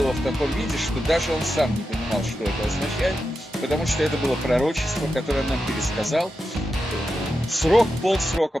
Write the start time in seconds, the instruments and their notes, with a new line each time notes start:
Already playing: lead electric guitar D#4
0.00 picked electric bass D#1, distorted electric guitar D#2 A#2
0.17 picked electric bass D#1, distorted electric guitar D#2 A#2, kick, ride
0.26 distorted electric guitar D#2 A#2
0.34 picked electric bass A1, distorted electric guitar A2 E3 A3, kick, ride
0.52 picked electric bass A1, distorted electric guitar A2 E3, kick, ride
0.63 distorted electric guitar A2 E3
0.69 picked electric bass A1, distorted electric guitar A2 E3 A3, kick, snare, ride
0.87 picked electric bass A1, distorted electric guitar A2 E3, kick, ride
0.97 distorted electric guitar A2 E3
1.05 picked electric bass D#1, distorted electric guitar D#2 A#2 D#3, kick, crash
1.23 ride
1.39 picked electric bass F#1, distorted electric guitar F#2 C#3 F#3, snare, ride
1.58 picked electric bass D#1, distorted electric guitar D#2 A#2, ride
1.76 ride
1.93 picked electric bass D#1, distorted electric guitar D#2 A#2 D#3, kick, ride
2.11 picked electric bass D#1, distorted electric guitar D#2 A#2, snare, ride
2.29 ride
2.46 picked electric bass E1, distorted electric guitar E2 B2 E3, kick, ride
2.63 picked electric bass F#1, distorted electric guitar F#2 C#3 F#3, kick, ride
2.81 picked electric bass G#1, distorted electric guitar G#2 D#3 G#3, snare, ride
2.99 picked electric bass D#1, distorted electric guitar D#2 A#2 D#3, kick, ride
3.17 ride
3.36 ride
3.53 snare, ride
3.70 picked electric bass D#1, distorted electric guitar D#2 A#2, ride
3.88 picked electric bass G#1, distorted electric guitar G#2 D#3 G#3, kick, ride
4.06 ride
4.23 picked electric bass B1, distorted electric guitar B2 F#3 B3, snare, ride
4.41 picked electric bass G#1, distorted electric guitar G#2 D#3, ride
4.58 ride
4.77 picked electric bass G#1, distorted electric guitar G#2 D#3 G#3, kick, ride
4.95 picked electric bass G#1, distorted electric guitar G#2 D#3, snare, ride
5.13 ride
5.30 picked electric bass A1, distorted electric guitar A2 E3 A3, kick, ride
5.48 picked electric bass B1, distorted electric guitar B2 F#3 B3, kick, ride
5.66 picked electric bass C#2, distorted electric guitar C#3 G#3 C#4, snare, ride
5.84 picked electric bass G#1, distorted electric guitar G#2 D#3 G#3, kick, ride
6.03 ride
6.20 ride
6.39 snare
6.55 picked electric bass G#1, distorted electric guitar G#2 D#3, floor tom
6.73 picked electric bass D#1, distorted electric guitar D#2 A#2 D#3, kick, crash
6.91 ride
7.08 picked electric bass F#1, distorted electric guitar F#2, snare, ride
7.12 distorted electric guitar C#3 F#3
7.26 picked electric bass D#1, distorted electric guitar D#2 A#2, ride
7.44 ride
7.62 picked electric bass D#1, distorted electric guitar D#2 A#2 D#3, kick, ride
7.79 picked electric bass D#1, distorted electric guitar D#2 A#2, snare, ride
7.97 ride
8.14 picked electric bass E1, distorted electric guitar E2 B2 E3, kick, ride
8.33 picked electric bass F#1, distorted electric guitar F#2 C#3 F#3, kick, ride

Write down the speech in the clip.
его в таком виде, что даже он сам не понимал, что это означает, потому что это было пророчество, которое он нам пересказал. Срок, полсрока,